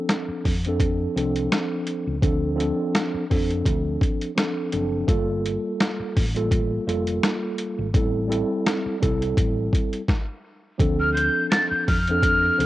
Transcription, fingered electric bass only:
0.28 muted fingered electric bass stroke
0.46 F2
1.16 C2
2.07 C#2
2.23 D2
3.14 muted fingered electric bass stroke
3.31 F2
3.66 D2
4.73 F#1
5.08 G1
6.00 muted fingered electric bass stroke
6.17 A1
6.87 F1
7.79 G#1
7.94 A1
8.86 muted fingered electric bass stroke
9.03 C2
9.37 A1
10.80 D2
11.71 muted fingered electric bass stroke
11.88 F2
12.59 C2

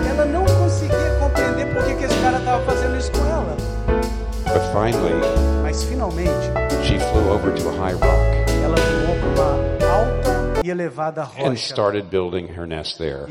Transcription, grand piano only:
Already playing: F3 A3 B3 D#4 F4 B4
0.45 F4 G#4 C#5
0.89 F#4 B4 D5
1.35 G3 B3 D4 E4 G4 B4 E5
1.76 B4 C5
1.82 E4 F#4
2.08 F#3 B3 D4 E4 F#4 B4 D5
2.53 C5
2.68 F4 G#4 B4
3.13 A3 B3 F4 G#4
3.88 A3 B3 F4 A4
4.46 A4 C#5 F#5
4.93 A3 C#4 E4 G#4
5.11 B4
5.22 E4 A4 C#5
5.37 A3 C#4 E4 A4
6.25 F#4 A4 D5
6.56 A4 E5
6.70 A3 C#4 D4 F#4
7.00 B4 D5 F#5
7.15 G3 C4 C#4 F4
7.43 G#3 B3 D4 F#4
8.02 G#4 C#5 E5
8.47 G#3 B3 C#4 E4
8.77 E4 G#4 B4
9.22 G#3 B3 C#4 F#4
9.36 E4 G#4 C#5
9.80 G4 B4 D5
10.26 G3 B3 D4 F#4
10.55 C#4 E4 A4

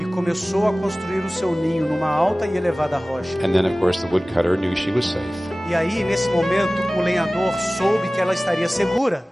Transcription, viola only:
Already playing: F#4
0.42 G4
0.88 A4
1.35 B4
1.80 C5
2.27 G#4
2.72 A#4
3.19 G4
3.64 F4
3.88 E4
4.11 D4
5.51 A4
5.97 B4
6.42 C#5
6.89 D#5
7.33 E5
7.80 C#5
8.28 D5
8.74 B4

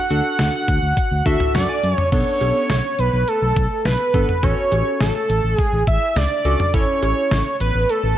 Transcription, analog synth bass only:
0.10 D2
0.39 D2
0.68 D2
0.82 D2
1.11 D2
1.26 D2
1.55 F#2
1.83 F#2
2.12 B1
2.41 B1
2.70 B1
2.99 B1
3.13 B1
3.42 B1
3.56 B1
3.85 B1
4.14 G#1
4.43 A1
4.72 A1
5.01 A1
5.29 A1
5.44 A1
5.73 A1
5.87 A1
6.16 C#2
6.45 C#2
6.74 A1
7.03 A1
7.31 A1
7.60 A1
7.75 A1
8.04 A1

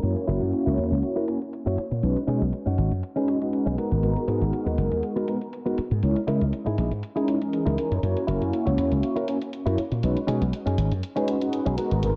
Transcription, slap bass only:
0.03 F#2
0.28 F#1
0.41 F#2
0.66 C#2
0.78 E2
0.91 C#2
1.66 F#2
1.78 muted slap bass stroke
1.91 A#2
2.03 B1
2.28 B2
2.41 B1
2.66 F#2
2.78 G#1
2.91 F#2
3.66 B1
3.91 G#1
4.03 G#1
4.28 G#2
4.41 G#1
4.66 D#2
4.78 F#1
4.91 D#2
5.78 muted slap bass stroke
5.91 G#2
6.03 C#2
6.28 C#3
6.41 C#2
6.66 G#2
6.78 A#1
6.91 G#2
7.66 C#2
7.91 F#2
8.03 F#2
8.28 F#1
8.41 F#2
8.67 C#2
8.78 E2
8.91 C#2
9.66 F#2
9.78 muted slap bass stroke
9.92 A#2
10.03 B1
10.28 B2
10.41 B1
10.66 F#2
10.78 G#1
10.91 F#2
11.66 B1
11.91 G#1
12.03 G#1

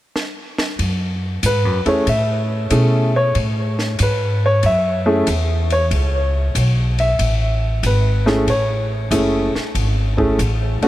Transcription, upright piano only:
1.46 B4
1.86 A3 C#4 E4 G#4 C#5
2.09 E5
2.71 A3 C#4 E4 G#4
3.16 C#5
4.02 B4
4.46 C#5
4.66 E5
5.06 A3 C#4 E4 G#4
5.72 C#5
7.00 E5
7.86 B4
8.26 A3 C#4 E4 G#4
8.50 C#5
9.11 A3 C#4 E4 G#4
10.17 A3 C#4 E4 G#4
10.82 A3 C#4 D4 F#4

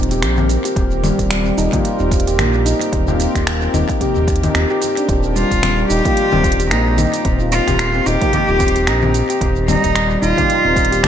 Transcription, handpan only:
0.11 G4
0.38 C4
0.65 G4
0.76 C4
1.04 G3
1.31 G3
1.58 D#4
1.73 F4
2.00 C4
2.27 G4
2.39 A#3
2.66 D#4
2.93 C4
3.08 F4
3.35 G4
3.62 C4
3.74 D#4
4.01 G4
4.28 G4
4.44 D#4
4.55 C4
4.70 G4
4.82 G4
4.97 D4
5.09 C4
5.36 G3
5.63 G3
5.90 D#4
6.05 F4
6.33 C4
6.60 G4
6.71 A#3
6.98 D#4
7.25 C4
7.41 F4
7.68 G4
7.95 C4
8.06 D#4
8.34 G4
8.61 C4
8.76 G4
9.03 C4
9.30 G4
9.41 C4
9.68 G3
9.95 G3
10.22 D#4
10.38 F4
10.65 C4
10.92 G4
11.03 A#3

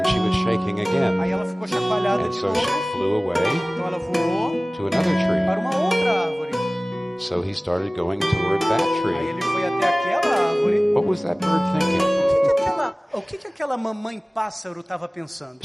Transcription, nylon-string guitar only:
0.06 F#3
0.45 C#4
0.85 F#3
1.27 C#4
1.70 B3
2.12 B3
2.54 B3
2.97 B3
3.36 E3
3.76 B3
4.13 E4
4.53 B3
4.92 F#3
5.30 C#4
5.70 F#3
6.08 C#4
6.51 B3
6.92 F#4
7.35 B3
7.78 F#4
8.20 E3
8.60 E4 F#4 G4
9.04 B2
9.44 E4 G4 F#5
9.84 C#3
10.23 B3 C#4 F4
10.64 G#3
11.01 B3 C#4 F4
11.39 F#3
11.80 E4 F#4 A4
12.20 C#3
12.58 E4 F#4 A4

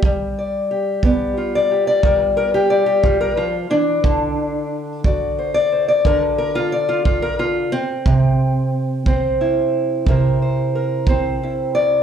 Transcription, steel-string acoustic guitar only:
0.05 G3
0.39 D5
0.71 G4
1.04 B3 D5
1.38 F4
1.55 D5
1.71 G4
1.87 D5
2.03 G3 A#4
2.37 A#4
2.54 G4
2.70 D5
2.86 G4
3.03 G3 F4
3.21 A#4
3.37 F3 F4
3.70 E3 D4
4.04 D3
5.05 F#4 D5
5.39 C5
5.54 D5
5.72 C5
5.88 D5
6.05 D3 A#4
6.38 A#4
6.55 F4
6.72 D5
6.89 F4
7.05 F4
7.22 A#4
7.39 F4
7.72 C4
8.06 C3
9.07 C4 C5
9.41 E4
10.08 C3 E4 A#4 C5
10.42 C5
10.75 A#4
11.09 C4 C5
11.43 E4
11.75 D5

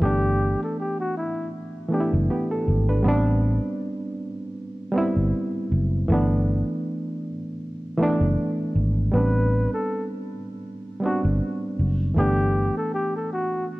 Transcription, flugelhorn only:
0.03 G4
0.63 A4
0.80 G4
1.00 F#4
1.17 E4
1.93 G4
9.14 B4
9.74 A4
11.05 F#4
12.19 G4
12.77 A4
12.94 G4
13.16 A4
13.33 F#4

